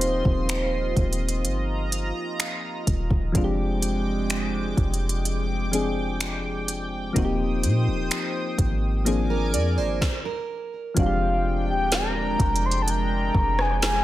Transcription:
0.00 0.22 D#1 loud
0.00 3.30 F3 medium
0.00 3.30 A#3 medium
0.00 3.31 C4 medium
0.00 3.32 D#4 medium
0.00 3.31 F4 medium
0.00 3.32 G4 medium
0.00 2.13 C5 medium
0.00 3.31 D#5 medium
0.00 1.42 C6 medium
0.00 closed hi-hat medium
0.25 0.94 D#1 medium
0.25 kick medium
0.49 finger snap loud
0.49 closed hi-hat medium
0.96 1.46 D#1 loud
0.96 kick medium
0.96 closed hi-hat soft
1.13 closed hi-hat soft
1.29 closed hi-hat medium
1.44 2.12 G1 medium
1.44 3.33 A#5 medium
1.44 closed hi-hat medium
1.92 closed hi-hat medium
2.40 finger snap loud
2.40 closed hi-hat medium
2.87 3.10 D#1 loud
2.87 kick medium
2.87 closed hi-hat medium
3.10 3.34 D#1 loud
3.10 kick loud
3.32 4.74 F1 loud
3.32 5.68 F3 medium
3.32 5.68 G#3 medium
3.32 7.12 G#3 medium
3.32 5.69 C4 medium
3.32 5.70 D4 medium
3.32 9.02 G5 medium
3.32 7.12 D6 medium
3.32 kick loud
3.32 closed hi-hat medium
3.38 3.43 F4 medium
3.44 5.74 G4 medium
3.82 closed hi-hat medium
4.30 finger snap loud
4.30 closed hi-hat medium
4.77 7.12 F1 loud
4.77 kick medium
4.77 closed hi-hat soft
4.94 closed hi-hat soft
5.09 closed hi-hat medium
5.25 closed hi-hat medium
5.72 7.12 F3 medium
5.72 7.15 G#3 medium
5.72 7.14 C4 medium
5.72 7.16 D4 medium
5.72 7.17 G#4 medium
5.72 closed hi-hat medium
6.21 finger snap loud
6.21 closed hi-hat medium
6.68 closed hi-hat medium
7.13 7.65 D#1 loud
7.13 9.01 F3 medium
7.13 9.02 A#3 medium
7.13 9.02 C4 medium
7.13 9.04 C5 medium
7.13 9.04 D#6 medium
7.13 kick loud
7.13 closed hi-hat medium
7.17 9.03 D#4 medium
7.17 7.24 F#4 medium
7.25 9.07 G4 medium
7.63 7.89 A#2 medium
7.63 closed hi-hat medium
7.87 8.10 D#1 medium
8.11 finger snap loud
8.11 closed hi-hat medium
8.58 9.56 G#1 loud
8.58 kick medium
8.58 closed hi-hat medium
9.05 10.01 F3 medium
9.05 10.01 A#3 medium
9.05 10.02 C4 medium
9.05 10.02 D4 medium
9.05 10.02 G#4 medium
9.05 10.00 A#4 medium
9.05 10.00 G#5 medium
9.05 10.00 D6 medium
9.05 closed hi-hat medium
9.30 9.53 A#4 medium
9.54 9.79 F2 loud
9.54 9.78 D5 medium
9.54 closed hi-hat medium
9.78 10.00 G#1 medium
9.78 10.23 C5 medium
10.01 kick loud
10.01 snare medium
10.25 10.93 A#4 medium
10.94 11.70 F1 medium
10.94 14.03 F3 medium
10.94 14.03 G#3 medium
10.94 14.03 C4 medium
10.94 14.03 D4 medium
10.94 11.65 F5 loud
10.94 14.03 G5 medium
10.94 kick loud
10.94 closed hi-hat medium
10.99 14.03 D4 medium
10.99 11.05 F#4 medium
11.06 14.03 G4 medium
11.69 12.36 D#1 medium
11.69 11.96 G5 medium
11.92 12.67 A#5 loud
11.92 snare loud
11.92 closed hi-hat medium
12.39 13.31 F1 loud
12.39 kick medium
12.39 closed hi-hat soft
12.56 closed hi-hat medium
12.66 12.83 C6 loud
12.71 closed hi-hat soft
12.82 12.91 A5 medium
12.88 13.63 A#5 loud
12.88 closed hi-hat medium
13.35 14.03 F1 loud
13.35 kick medium
13.59 13.84 G#5 loud
13.59 cross-stick medium
13.82 14.03 G#5 loud
13.82 snare loud
13.82 closed hi-hat medium

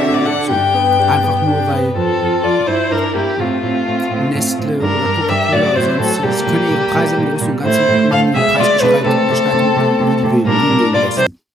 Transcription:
0.00 0.51 D3 medium
0.00 0.26 C4 soft
0.00 0.27 F#4 soft
0.00 0.15 E5 medium
0.13 0.27 D5 medium
0.25 0.49 D4 soft
0.25 0.49 A4 soft
0.25 0.48 F#5 medium
0.49 1.76 G2 soft
0.49 0.76 D4 soft
0.49 0.76 G4 soft
0.49 1.69 G5 medium
0.74 1.00 B3 soft
0.74 1.00 B4 soft
0.99 1.24 D4 soft
0.99 1.25 G4 soft
1.23 1.46 B3 soft
1.23 1.47 B4 soft
1.47 1.74 D4 soft
1.47 1.73 G4 soft
1.72 1.95 B3 soft
1.72 1.96 B4 soft
1.95 2.04 F2 soft
1.95 2.44 C4 medium
1.95 2.19 F4 soft
1.95 2.45 A4 medium
2.20 2.28 F2 soft
2.20 2.43 F4 soft
2.43 2.52 F2 soft
2.43 2.68 F4 soft
2.43 2.67 F4 soft
2.43 2.69 D5 medium
2.67 2.75 G2 soft
2.67 2.92 E4 medium
2.67 2.91 E4 soft
2.67 2.93 C5 medium
2.91 2.99 G2 soft
2.91 3.16 D4 medium
2.91 3.14 E4 soft
2.91 3.15 A#4 medium
3.15 3.23 G2 soft
3.15 3.38 A#3 soft
3.15 3.38 E4 soft
3.15 3.42 G4 medium
3.39 3.47 A2 soft
3.39 4.55 A3 soft
3.39 3.62 C4 soft
3.39 4.58 F4 medium
3.63 3.71 A2 soft
3.63 3.86 C4 soft
3.87 3.95 A2 soft
3.87 4.10 C4 soft
4.10 4.18 A2 soft
4.10 4.34 C4 soft
4.34 4.42 A2 soft
4.34 4.58 C4 soft
4.58 4.66 A2 soft
4.58 4.81 C4 soft
4.81 4.90 G2 medium
4.81 5.04 G3 soft
4.81 5.30 D4 medium
4.81 5.30 A#4 medium
5.05 5.13 G2 soft
5.05 5.28 G3 soft
5.29 5.37 G2 soft
5.29 5.52 G3 soft
5.29 5.54 G4 medium
5.29 5.54 E5 medium
5.52 5.60 A2 medium
5.52 5.75 F#3 soft
5.52 5.77 F#4 medium
5.52 5.77 D5 medium
5.76 5.84 A2 soft
5.76 5.99 F#3 soft
5.76 5.99 E4 medium
5.76 5.99 C5 medium
5.99 6.07 A2 medium
5.99 6.22 F#3 soft
5.99 6.07 C4 soft
5.99 6.25 A4 medium
6.23 6.31 A#2 medium
6.23 6.46 G3 medium
6.23 7.39 A#3 medium
6.23 7.41 G4 medium
6.46 6.54 A#2 medium
6.46 6.70 G3 soft
6.70 6.78 A#2 soft
6.70 6.93 G3 soft
6.94 7.02 A#2 medium
6.94 7.17 G3 soft
7.17 7.25 A#2 medium
7.17 7.40 G3 soft
7.41 7.49 A#2 medium
7.41 7.64 G3 soft
7.64 7.73 A2 medium
7.64 7.88 A3 medium
7.64 8.08 E4 medium
7.64 8.08 C5 medium
7.88 7.96 A2 medium
7.88 8.11 A3 soft
8.11 8.20 A2 soft
8.11 8.34 A3 medium
8.11 8.19 A4 medium
8.11 8.20 F5 medium
8.35 8.43 B2 medium
8.35 8.58 G#3 medium
8.35 8.43 G#4 medium
8.35 8.58 E5 medium
8.58 8.67 B2 medium
8.58 8.81 G#3 soft
8.58 8.67 F4 medium
8.58 8.83 D5 medium
8.81 8.90 B2 medium
8.81 9.04 G#3 soft
8.81 8.90 D4 medium
8.81 9.05 B4 medium
9.05 9.13 C3 medium
9.05 9.28 A3 medium
9.05 10.21 C4 medium
9.05 10.21 A4 medium
9.29 9.37 C3 medium
9.29 9.52 A3 soft
9.52 9.61 C3 medium
9.52 9.75 A3 medium
9.76 9.84 C3 medium
9.76 9.99 A3 medium
9.99 10.07 C3 medium
9.99 10.23 A3 medium
10.23 10.31 C3 medium
10.23 10.46 A3 soft
10.46 10.55 A#2 medium
10.46 10.70 G3 medium
10.46 10.96 D4 medium
10.46 10.91 A#4 medium
10.70 10.78 A#2 medium
10.70 10.94 G3 soft
10.94 11.02 A#2 soft
10.94 11.17 G3 soft
10.94 11.18 F4 medium
10.94 11.02 D5 medium
11.17 11.25 C3 medium
11.17 11.27 G3 medium
11.17 11.27 E4 medium
11.17 11.27 C5 medium

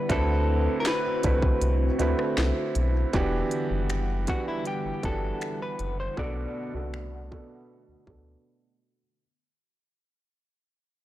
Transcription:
0.00 3.09 E4 medium
0.00 0.11 B4 medium
0.09 0.68 D2 loud
0.09 1.01 D3 loud
0.09 1.01 A3 medium
0.09 3.11 C4 medium
0.09 1.01 C4 medium
0.09 1.02 E4 loud
0.09 3.11 F#4 medium
0.09 1.02 F#4 medium
0.09 0.80 A4 medium
0.09 3.11 B4 medium
0.09 1.02 B4 loud
0.09 kick loud
0.09 closed hi-hat medium
0.80 0.86 A#4 medium
0.85 1.96 B4 medium
0.85 snare loud
0.85 closed hi-hat medium
1.23 1.53 C2 medium
1.23 1.84 D3 medium
1.23 1.85 A3 medium
1.23 1.85 C4 medium
1.23 1.85 E4 medium
1.23 1.85 F#4 medium
1.23 1.86 B4 medium
1.23 kick loud
1.23 closed hi-hat medium
1.42 kick loud
1.61 1.91 C2 loud
1.61 closed hi-hat medium
1.99 2.14 D2 medium
1.99 2.91 D3 medium
1.99 2.91 A3 medium
1.99 2.91 C4 medium
1.99 2.91 E4 medium
1.99 2.92 F#4 medium
1.99 2.92 B4 loud
1.99 closed hi-hat medium
2.19 cross-stick loud
2.38 2.52 C2 loud
2.38 snare loud
2.75 3.05 B1 loud
2.75 closed hi-hat medium
3.13 3.43 E1 loud
3.13 9.17 D3 medium
3.13 4.05 E3 loud
3.13 6.14 G3 medium
3.13 4.05 B3 loud
3.13 4.05 D4 loud
3.13 6.14 E4 medium
3.13 4.06 F#4 loud
3.13 4.06 G4 loud
3.13 9.17 F#5 medium
3.13 kick loud
3.13 closed hi-hat medium
3.51 closed hi-hat medium
3.71 4.29 F#1 medium
3.90 finger snap loud
3.90 closed hi-hat medium
4.27 4.88 E3 medium
4.27 4.89 B3 medium
4.27 4.89 D4 medium
4.27 4.89 F#4 medium
4.27 4.48 F#4 medium
4.27 4.90 G4 medium
4.27 kick medium
4.27 closed hi-hat medium
4.48 4.67 E4 medium
4.65 5.05 G4 medium
4.65 closed hi-hat medium
4.85 4.92 G1 soft
5.03 5.33 G1 medium
5.03 5.95 E3 medium
5.03 5.95 B3 medium
5.03 5.95 D4 medium
5.03 5.96 F#4 medium
5.03 5.96 G4 medium
5.03 5.62 A4 medium
5.03 kick medium
5.03 closed hi-hat medium
5.41 finger snap loud
5.41 closed hi-hat medium
5.62 6.00 B4 medium
5.79 6.09 F#1 medium
5.79 closed hi-hat medium
6.00 6.19 C5 medium
6.17 6.47 B1 loud
6.17 6.63 B2 loud
6.17 9.18 A3 medium
6.17 9.18 B3 medium
6.17 6.63 B3 medium
6.17 6.64 D4 medium
6.17 6.64 F#4 medium
6.17 6.64 A4 loud
6.17 8.42 D5 medium
6.17 kick loud
6.74 7.33 C2 medium
6.74 7.20 B2 medium
6.74 7.20 B3 medium
6.74 7.21 D4 medium
6.74 7.21 F#4 medium
6.74 7.21 A4 medium
6.94 finger snap loud
7.31 7.92 B2 medium
7.31 7.93 B3 medium
7.31 7.93 D4 medium
7.31 7.93 F#4 medium
7.31 7.94 A4 medium
7.31 kick medium
7.88 7.96 D2 soft
8.07 8.36 D2 medium
8.07 8.98 B2 medium
8.07 8.99 B3 medium
8.07 8.99 D4 medium
8.07 9.00 F#4 medium
8.07 9.00 A4 medium
8.07 kick medium

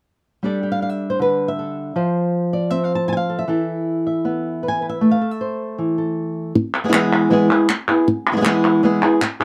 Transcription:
0.43 1.93 G3 soft
0.43 1.94 D4 soft
0.43 0.62 G4 soft
0.43 1.10 A4 soft
0.43 0.71 D5 soft
0.63 1.94 G4 soft
0.72 0.81 F5 medium
0.82 0.90 F5 soft
0.90 1.09 E5 medium
1.10 1.21 C5 medium
1.19 1.93 D3 soft
1.19 1.48 B4 medium
1.48 2.06 E5 medium
1.59 1.96 A4 soft
1.96 3.46 F3 medium
1.96 2.53 C5 soft
2.53 2.70 D5 medium
2.70 3.46 C4 soft
2.70 2.82 E5 medium
2.84 2.94 F5 medium
2.95 3.07 A5 medium
3.08 3.10 G#5 medium
3.08 3.11 A5 medium
3.13 3.16 G#5 medium
3.17 3.38 F5 medium
3.29 3.49 A4 soft
3.39 3.97 E5 medium
3.48 5.14 E3 medium
3.48 5.14 E4 soft
3.48 5.00 A4 soft
4.07 4.68 E5 soft
4.25 4.99 B3 soft
4.63 4.81 B4 soft
4.68 4.89 G#5 medium
4.82 4.99 B4 soft
4.89 5.11 E5 medium
5.01 6.52 A3 soft
5.11 5.31 F5 medium
5.21 5.97 A4 soft
5.31 6.32 E5 medium
5.41 6.53 C5 soft
5.78 6.52 E3 soft
5.98 6.53 A4 soft
6.55 muted nylon-string guitar stroke medium
6.84 6.87 G#3 soft
6.84 6.87 B3 soft
6.84 6.88 E4 medium
6.84 6.88 G#4 medium
6.88 6.92 G#3 medium
6.88 6.92 B3 medium
6.88 6.93 E4 medium
6.88 6.93 G#4 medium
6.93 7.29 E3 medium
6.93 7.30 G#3 medium
6.93 7.31 B3 medium
6.93 7.31 E4 medium
6.93 7.31 G#4 medium
6.93 clap medium
7.30 7.49 E3 medium
7.30 7.49 G#3 medium
7.30 7.50 B3 medium
7.30 7.50 E4 medium
7.30 7.49 G#4 medium
7.50 7.68 B3 soft
7.50 7.68 E4 soft
7.50 7.68 G#4 medium
7.69 muted nylon-string guitar stroke medium
7.69 clap medium
7.88 8.08 B3 soft
7.88 8.07 E4 soft
7.88 8.06 G#4 soft
8.08 muted nylon-string guitar stroke medium
8.32 8.36 G#3 soft
8.32 8.36 B3 soft
8.32 8.36 E4 soft
8.32 8.37 G#4 medium
8.37 8.40 G#3 medium
8.37 8.40 B3 medium
8.37 8.41 E4 medium
8.37 8.41 G#4 medium
8.41 8.45 G#3 medium
8.41 8.45 B3 medium
8.41 8.46 E4 medium
8.41 8.45 G#4 medium
8.41 clap medium
8.45 8.82 E3 medium
8.45 8.83 G#3 medium
8.45 8.83 B3 medium
8.45 8.83 E4 medium
8.45 8.83 G#4 medium
8.83 9.02 E3 medium
8.83 9.02 G#3 medium
8.83 9.02 B3 medium
8.83 9.03 E4 medium
8.83 9.01 G#4 medium
9.03 9.21 B3 soft
9.03 9.21 E4 soft
9.03 9.21 G#4 medium
9.21 muted nylon-string guitar stroke medium
9.21 clap medium
9.40 9.44 E4 soft
9.40 9.44 G#4 soft

